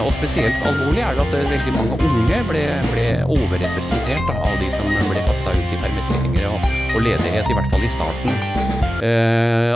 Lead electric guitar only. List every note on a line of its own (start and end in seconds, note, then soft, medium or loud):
0.38 0.64 D#5 medium
0.65 1.44 A#4 medium
1.46 1.59 G4 medium
1.60 1.99 D#4 medium
1.99 2.53 F4 medium
3.64 3.78 D#5 medium
3.78 3.91 C5 loud
3.91 4.04 F5 medium
4.04 4.17 D#5 medium
4.17 4.31 C5 medium
4.31 4.45 D#5 medium
4.46 4.60 D#5 medium
4.60 4.73 C5 medium
4.73 4.86 D#5 medium
4.87 5.01 D#5 medium
5.01 5.14 C5 medium
5.15 5.27 D#5 medium
5.27 6.33 C5 medium
6.63 6.90 G5 medium
6.89 7.43 D#5 medium
7.46 8.25 A#5 medium
8.28 8.40 G5 medium
8.42 8.81 G5 medium
8.83 9.00 F5 medium